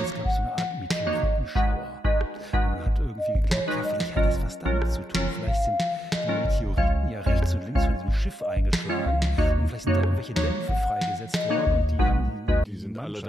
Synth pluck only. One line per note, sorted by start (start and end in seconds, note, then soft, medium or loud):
0.00 0.22 A#3 medium
0.00 0.23 D#4 medium
0.00 0.23 F#4 medium
0.00 0.23 C#5 medium
1.06 1.22 A#3 medium
1.06 1.22 D#4 medium
1.06 1.22 F#4 medium
1.06 1.22 C#5 medium
1.55 1.71 G#3 medium
1.55 1.71 D#4 medium
1.55 1.71 F#4 medium
1.55 1.71 B4 medium
2.04 2.49 G#3 medium
2.04 2.50 D#4 medium
2.04 2.50 F#4 medium
2.04 2.50 B4 medium
2.53 2.83 G#3 medium
2.53 2.83 D#4 medium
2.53 2.84 F#4 medium
2.53 2.84 B4 medium
3.67 3.83 G#3 medium
3.67 3.83 D#4 medium
3.67 3.83 F#4 medium
3.67 3.83 B4 medium
4.16 4.32 F#3 medium
4.16 4.32 C#4 medium
4.16 4.32 F4 medium
4.16 4.32 A#4 medium
4.65 5.10 F#3 medium
4.65 5.10 C#4 medium
4.65 5.11 F4 medium
4.65 5.11 A#4 medium
5.14 5.44 F#3 medium
5.14 5.44 C#4 medium
5.14 5.45 F4 medium
5.14 5.45 A#4 medium
6.28 6.44 F#3 medium
6.28 6.44 C#4 medium
6.28 6.44 F4 medium
6.28 6.44 A#4 medium
6.77 6.93 G#3 medium
6.77 6.93 C#4 medium
6.77 6.93 F4 medium
6.77 6.93 C#5 loud
7.26 7.71 G#3 medium
7.26 7.71 C#4 medium
7.26 7.71 F4 medium
7.26 7.72 C#5 medium
7.75 8.05 G#3 medium
7.75 8.05 C#4 medium
7.75 8.05 F4 medium
7.75 8.05 C#5 medium
8.89 9.04 G#3 medium
8.89 9.05 C#4 medium
8.89 9.05 F4 medium
8.89 9.05 C#5 medium
9.38 9.53 A#3 medium
9.38 9.53 D#4 medium
9.38 9.54 F#4 medium
9.38 9.54 C#5 loud
9.87 10.32 A#3 medium
9.87 10.32 D#4 medium
9.87 10.32 F#4 medium
9.87 10.32 C#5 medium
10.36 10.66 A#3 medium
10.36 10.66 D#4 medium
10.36 10.66 F#4 medium
10.36 10.66 C#5 medium
11.50 11.65 A#3 medium
11.50 11.66 D#4 medium
11.50 11.66 F#4 medium
11.50 11.66 C#5 medium
11.99 12.14 G#3 medium
11.99 12.14 D#4 medium
11.99 12.15 F#4 medium
11.99 12.15 B4 loud
12.48 12.64 G#3 medium
12.48 12.64 D#4 medium
12.48 12.64 F#4 medium
12.48 12.64 B4 medium